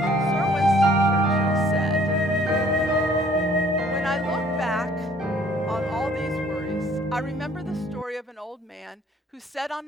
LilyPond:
<<
  \new Staff \with { instrumentName = "Flute" } { \time 6/8 \key c \dorian \tempo 4. = 44 g''4. ees''4.~ | ees''2~ ees''8 r8 | c''2~ c''16 r8. | }
  \new Staff \with { instrumentName = "Harp" } { \time 6/8 \key c \dorian <ees'' g'' a'' c''' d''' ees''' f''' g'''>4 <f'' bes'' d''' f'''>8 <ees'' a'' c''' ees'''>4. | <g'' c''' ees''' g'''>8 <ees'' a'' c''' ees'''>4 <c'' f'' a'' c'''>8 <a' d'' f'' a''>4 | <g' c'' ees'' g''>2. | }
  \new Staff \with { instrumentName = "Harp" } { \clef bass \time 6/8 \key c \dorian <c, c' d' f' g'>8 g,8 ees8 bes8 d'8 bes8 | <ees,, ees,>8 bes,8 f8 bes8 c'8 bes8 | aes,,8 ees,8 ees8 aes8 c'8 aes8 | }
>>